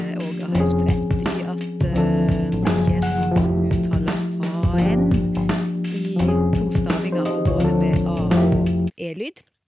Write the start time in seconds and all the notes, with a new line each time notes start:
Already playing: F3 A3 A#3 D4 F4 G4
0.20 open hi-hat, shaker
0.40 closed hi-hat, shaker
0.48 F3
0.52 F1 C4 C#4, closed hi-hat, shaker
0.60 G#4
0.88 kick, closed hi-hat, shaker
1.11 kick, closed hi-hat
1.23 snare, closed hi-hat, shaker
1.61 closed hi-hat, shaker
1.81 C#2, kick, closed hi-hat
1.92 D2 F3 C4 D4, shaker
1.96 A4, closed hi-hat
2.29 kick, closed hi-hat, shaker
2.52 A1, closed hi-hat
2.63 F#1 F3 F#3 A#3 G#5, shaker
2.67 G#4, snare, closed hi-hat
2.88 kick
3.02 F#5, open hi-hat, shaker
3.23 closed hi-hat, shaker
3.32 F3 A3, shaker
3.36 F1 E4, kick, closed hi-hat
3.44 G4
3.71 kick, closed hi-hat, shaker
3.93 kick, closed hi-hat
4.05 snare, closed hi-hat, shaker
4.43 snare, closed hi-hat, shaker
4.63 E1, kick, closed hi-hat
4.73 F3 A#3, shaker
4.78 G1 D4, closed hi-hat
4.86 G4
5.11 kick, closed hi-hat, shaker
5.35 G1, closed hi-hat
5.48 snare, closed hi-hat, shaker
5.84 open hi-hat, shaker
6.05 closed hi-hat, shaker
6.16 F1 F3, closed hi-hat, shaker
6.20 C4
6.24 C#4 G#4
6.53 kick, closed hi-hat, shaker
6.75 kick, closed hi-hat
6.88 snare, closed hi-hat, shaker
7.12 D#4 C5
7.25 G4 D#5, closed hi-hat, shaker
7.45 C#2 F4 C#5, kick, closed hi-hat
7.58 D2 F3 C4 D4, closed hi-hat, shaker
7.64 A4
7.93 kick, closed hi-hat, shaker
8.17 A1, closed hi-hat
8.30 F1 F3 A3, snare, closed hi-hat, shaker
8.35 E4 G4
8.52 kick
8.66 closed hi-hat, shaker
8.87 closed hi-hat